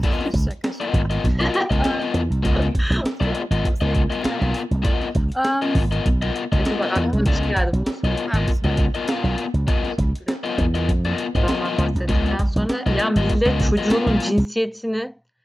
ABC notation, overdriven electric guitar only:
X:1
M:4/4
L:1/16
Q:"Swing 16ths" 1/4=100
K:Dbmix
V:1 name="Overdriven electric guitar"
[CFBe] z4 [CFBe] z [CFBe] z [CFBe] z [CFBe] [CFBe] [CFBe] z2 | [CFBe] z4 [CFBe] z [CFBe] z [CFBe] z [CFBe] [CFBf] [CFBf] z2 | [CFBe] z4 [CFBe] z [CFBe] z [CFBe] z [CFBe] [CFBe] [CFBe] z2 | [CFBe] z4 [CFBe] z [CFBe] z [CFBe] z [CFBe] [CFBf] [CFBf] z2 |
[CFBe] z4 [CFBe] z [CFBe] z [CFBe] z [CFBe] [CFBe] [CFBe] z2 | [CFBe] z4 [CFBe] z [CFBe] z [CFBe] z [CFBe] [CFBf] [CFBf] z2 |]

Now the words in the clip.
şaka şaka. Aa, influencer olacağız. Ekmek ve muşmula. Um, Ay dur bak aklıma Onu- bir şey geldi. Bunu da söylemek heh, söyle. bu işte salak içerik üreten adamdan bahsettikten sonra ya millet çocuğunun cinsiyetini